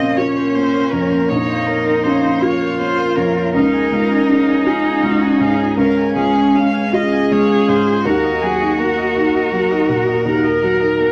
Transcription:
Already playing: felt piano A#1 C#3 A#3, ambient pad A#3 F4 A#4, cello C4, viola C5, violin D#5
0.17 cello C#4, felt piano F4, vibraphone A#4, violin C#5, viola C#5
0.36 viola C5
0.54 felt piano A#3, violin C5, viola C#5, vibraphone C#5
0.73 vibraphone A#4, viola C5
0.92 felt piano F2, violin A#4, viola C#5, vibraphone A#5
1.10 viola C5, vibraphone C#5
1.29 felt piano A#1, cello D#4, vibraphone A#4, violin C#5, viola C#5
1.48 viola C5, vibraphone F5
1.67 felt piano A#3, violin A#4, viola C#5, vibraphone C#5
1.86 vibraphone A#4, viola C5
2.04 felt piano C#4, violin C5, viola C#5, vibraphone F5
2.23 viola C5, vibraphone F5
2.41 cello F4, felt piano F4, vibraphone A#4, viola C#5, violin C#5
2.59 viola C5
2.79 felt piano A#3, violin C5, vibraphone C#5, viola C#5
2.97 vibraphone A#4, viola C5
3.16 felt piano F2, violin A#4, viola C#5, vibraphone A#5
3.35 viola C5, vibraphone C#5
3.53 felt piano C#2, ambient pad G#3 C#4 F5, vibraphone C#4, cello D#4, violin A#4, viola F5
3.73 vibraphone G#4, viola G#5
3.92 felt piano G#3, vibraphone F4, viola F5
4.11 vibraphone C#4, viola G#5
4.29 felt piano C#4, vibraphone G#4, viola F5
4.48 vibraphone G#4, viola G#5
4.66 vibraphone C#4, felt piano F4, violin G#4, viola F5
4.84 viola G#5
5.03 felt piano G#3, vibraphone F4, violin F#4, viola F5
5.21 vibraphone C#4, viola G#5
5.40 felt piano G#2, violin G#4, vibraphone C#5, viola F5
5.59 vibraphone F4, viola G#5
5.76 felt piano C#2, vibraphone C#4, cello C#4, violin A#4, viola F5
5.97 vibraphone G#4, viola G#5
6.16 felt piano G#3, vibraphone F4, violin G#4, viola F5
6.35 vibraphone C#4, viola G#5
6.54 felt piano C#4, vibraphone G#4, viola F5, violin F5
6.74 vibraphone G#4, viola G#5
6.92 vibraphone C#4, felt piano F4, cello G#4, violin D#5, viola F5
7.12 viola G#5
7.31 felt piano G#3, vibraphone F4, violin C#5, viola F5
7.49 vibraphone C#4, viola G#5
7.67 felt piano G#2, violin C5, vibraphone C#5, viola F5
7.86 vibraphone F4, viola G#5
8.04 felt piano D#2, ambient pad A#3 F#4 A#4, vibraphone D#4, cello F#4, violin A#4, viola F#5
8.23 vibraphone A#4, viola D#5
8.41 felt piano F#3, vibraphone F#4, violin G#4, viola F#5
8.60 vibraphone D#4, viola D#5
8.79 felt piano A#3, violin A#4, vibraphone A#4, viola F#5
8.97 viola D#5
9.15 vibraphone D#4, felt piano F#4, viola F#5
9.34 viola D#5
9.52 felt piano F#3, vibraphone F#4, viola F#5
9.71 vibraphone D#4, viola D#5
9.88 felt piano A#2, viola F#5
10.07 vibraphone F#4, viola D#5
10.25 felt piano D#2, vibraphone D#4, cello A#4, viola F#5
10.44 vibraphone A#4, viola D#5
10.62 felt piano F#3, vibraphone F#4, viola F#5
10.80 vibraphone D#4, viola D#5
10.99 felt piano A#3, vibraphone A#4, viola F#5

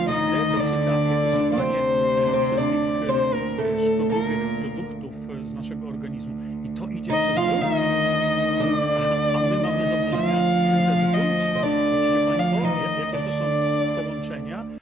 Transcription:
Already playing: cello D2
0.08 cello section D#3, oud D#4, violin D#5
0.50 oud D#4
0.57 cello section D3, oud D4, violin D5
1.33 oud D4
1.52 oud A#3, violin D5
1.57 cello section C3, oud C4, violin C5
2.27 oud D4
2.33 oud C4
2.58 oud D4, violin D5
3.08 cello section C3, oud C4, violin C5
3.34 cello section A#2, violin A#4
3.58 cello section A2, oud A3, violin A4
4.10 cello section A#2, oud A#3, violin A#4
5.09 cello D2
7.09 cello section D#3, oud D#4, violin D#5
7.35 cello section F3, oud F4, violin F5
7.61 cello section D#3, oud D#4, violin D#5
8.60 cello section D#3, oud D4, violin D5
8.72 cello section D3
9.61 cello section D#3, violin D#5
10.11 cello section F3, oud F4, violin F5
11.14 violin D#5
11.55 oud C4
11.62 cello section D3, oud D4, violin D5
12.36 cello section F3, violin F5
12.53 violin F5
12.63 cello section D#3, oud D#4, violin D#5
13.12 cello section D3, oud D4, violin D5

